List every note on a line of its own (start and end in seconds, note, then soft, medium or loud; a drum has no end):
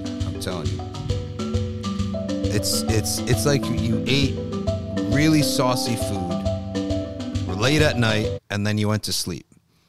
0.00 0.20 E5 medium
0.05 0.34 B3 medium
0.05 shekere medium
0.20 shekere medium
0.35 0.79 G4 medium
0.49 0.79 F#4 medium
0.49 shekere medium
0.65 shekere medium
0.79 1.09 F#5 medium
0.94 1.24 D3 medium
0.94 shekere medium
1.09 1.53 B4 medium
1.09 shekere medium
1.39 1.69 A3 medium
1.39 1.84 F#4 medium
1.39 shekere medium
1.54 1.98 B4 medium
1.54 shekere medium
1.84 2.14 G3 medium
1.84 shekere medium
1.99 2.28 G3 medium
1.99 shekere medium
2.14 2.58 D5 medium
2.14 2.58 E5 medium
2.28 2.58 D4 medium
2.28 2.73 C5 medium
2.28 shekere medium
2.43 2.72 B4 medium
2.43 shekere medium
2.58 2.88 D5 medium
2.73 3.03 A3 medium
2.73 2.88 B4 medium
2.73 shekere medium
2.88 3.32 F#5 medium
2.88 3.33 F#5 medium
2.88 shekere medium
3.18 3.48 A3 medium
3.18 3.47 E4 medium
3.18 3.62 C5 medium
3.18 shekere medium
3.32 3.77 E5 medium
3.32 3.77 F#5 medium
3.32 shekere medium
3.48 3.77 E4 medium
3.62 3.92 E3 medium
3.62 3.92 D5 medium
3.62 shekere medium
3.77 4.07 E3 medium
3.77 shekere medium
3.92 4.37 C4 medium
3.92 4.37 B4 medium
4.07 4.37 B3 medium
4.07 4.52 A4 medium
4.07 shekere medium
4.22 4.50 G4 medium
4.22 shekere medium
4.37 4.67 B4 medium
4.52 4.82 G3 medium
4.52 4.66 G4 medium
4.52 shekere medium
4.67 5.11 E5 medium
4.67 5.12 E5 medium
4.67 shekere medium
4.96 5.26 G3 medium
4.96 5.26 D4 medium
4.96 5.41 B4 medium
4.96 shekere medium
5.11 5.56 D5 medium
5.11 5.56 E5 medium
5.11 shekere medium
5.26 5.56 D4 medium
5.40 5.71 C4 medium
5.40 5.70 C5 medium
5.40 shekere medium
5.55 5.85 C4 loud
5.70 6.15 G5 medium
5.70 6.16 A5 medium
5.86 6.15 G4 medium
5.86 shekere medium
6.00 6.28 E5 medium
6.00 shekere medium
6.16 6.45 G5 medium
6.29 6.60 G3 medium
6.29 6.43 E5 medium
6.29 shekere medium
6.44 6.89 E5 medium
6.44 shekere medium
6.74 7.04 G3 medium
6.74 7.05 D4 medium
6.74 7.19 B4 medium
6.74 shekere medium
6.89 7.34 D5 medium
6.89 7.35 E5 medium
6.89 shekere medium
7.04 7.34 D4 medium
7.19 7.49 B3 medium
7.19 7.49 C4 medium
7.19 shekere medium
7.33 7.63 B3 loud
7.33 shekere medium
7.49 7.94 G4 medium
7.49 7.93 F#5 medium
7.63 7.93 F#4 medium
7.63 8.08 E5 medium
7.63 shekere medium
7.78 8.08 D5 medium
7.78 shekere medium
7.93 8.23 F#5 medium
8.08 8.38 D3 medium
8.08 8.23 D5 medium
8.08 shekere medium
8.23 8.39 B4 medium
8.23 shekere medium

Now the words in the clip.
I'm telling you. It's it's it's like you, you ate really saucy food late at night and then you went to sleep.